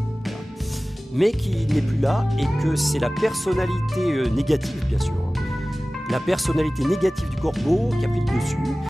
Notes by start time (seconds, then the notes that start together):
Already playing: E3 A3 B3 C#4 G4 A4
0.08 muted fingered electric bass stroke
0.25 finger snap, snare, closed hi-hat
0.44 muted fingered electric bass stroke
0.60 G1, kick, closed hi-hat
0.97 G4, closed hi-hat
1.33 A1 A4, kick, closed hi-hat
1.53 C#5, kick, snare
1.69 A1 F3 A3 C4 C#4 G4, finger snap, snare, closed hi-hat
2.06 G4, closed hi-hat
2.29 snare
2.41 D2 D3 G3 C4, kick, closed hi-hat
2.45 F4 G#4 B4
2.55 A4
2.80 closed hi-hat
3.01 C5, muted fingered electric bass stroke
3.16 finger snap, snare, closed hi-hat
3.38 muted fingered electric bass stroke
3.48 B4, closed hi-hat
3.53 A1 C5, kick
3.89 D5, closed hi-hat
4.24 B1, kick, closed hi-hat
4.61 finger snap, snare, closed hi-hat
4.82 C2, kick
4.98 F1 D3 G3 C4 F4 A4, closed hi-hat
5.33 G1 B2 E3 A3, kick, closed hi-hat
5.37 D4 G4 B4
5.73 closed hi-hat
5.93 C5, muted fingered electric bass stroke
6.09 finger snap, snare, closed hi-hat
6.29 muted fingered electric bass stroke
6.44 B1 C5, kick, closed hi-hat
6.81 D5, closed hi-hat
7.17 G1, kick, closed hi-hat
7.37 kick
7.54 A1 C#3 G3 A3 C4, finger snap, snare, closed hi-hat
7.58 F4
7.91 F4, closed hi-hat
8.25 D2 D3 G3 C4 A4, kick, closed hi-hat
8.31 F3 A4
8.65 closed hi-hat
8.74 G4